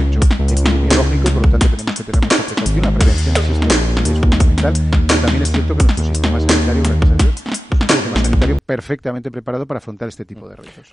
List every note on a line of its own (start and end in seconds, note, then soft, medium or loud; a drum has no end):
0.00 0.21 C#2 medium
0.22 kick loud
0.22 closed hi-hat medium
0.31 snare medium
0.39 1.60 C#2 medium
0.48 closed hi-hat soft
0.57 closed hi-hat medium
0.66 snare medium
0.91 snare loud
0.91 snare medium
0.91 closed hi-hat medium
1.26 snare medium
1.26 closed hi-hat medium
1.44 kick loud
1.61 kick loud
1.61 snare medium
1.61 closed hi-hat medium
1.79 closed hi-hat soft
1.87 snare medium
1.96 closed hi-hat medium
2.14 kick medium
2.14 closed hi-hat soft
2.22 snare medium
2.31 snare loud
2.31 closed hi-hat medium
2.48 closed hi-hat soft
2.57 snare medium
2.66 3.00 G#1 medium
2.66 closed hi-hat medium
2.83 snare medium
3.01 3.69 D#2 loud
3.01 kick loud
3.01 snare medium
3.01 closed hi-hat medium
3.01 crash medium
3.18 closed hi-hat soft
3.35 snare medium
3.35 closed hi-hat medium
3.62 snare medium
3.70 4.04 A#1 medium
3.70 snare loud
3.70 closed hi-hat medium
3.97 snare medium
4.05 4.57 D#2 loud
4.05 closed hi-hat medium
4.23 kick loud
4.32 snare medium
4.40 kick loud
4.40 closed hi-hat medium
4.58 5.79 D#2 medium
4.58 snare medium
4.58 closed hi-hat soft
4.75 closed hi-hat medium
4.93 kick medium
4.93 snare medium
5.10 snare loud
5.10 closed hi-hat medium
5.28 snare medium
5.45 closed hi-hat medium
5.54 snare medium
5.80 kick loud
5.80 closed hi-hat medium
5.89 snare medium
5.97 7.18 D#2 medium
5.97 closed hi-hat soft
6.15 closed hi-hat medium
6.24 snare medium
6.50 snare loud
6.50 snare medium
6.50 closed hi-hat medium
6.85 snare medium
6.85 closed hi-hat medium
7.02 kick loud
7.19 kick loud
7.19 snare medium
7.19 closed hi-hat medium
7.37 closed hi-hat soft
7.46 snare soft
7.49 snare soft
7.52 snare soft
7.52 closed hi-hat medium
7.72 kick medium
7.81 snare medium
7.90 snare loud
7.90 closed hi-hat medium
8.15 8.40 A#1 loud
8.15 snare medium
8.24 closed hi-hat medium
8.33 kick medium
8.41 8.57 C#2 medium
8.41 snare medium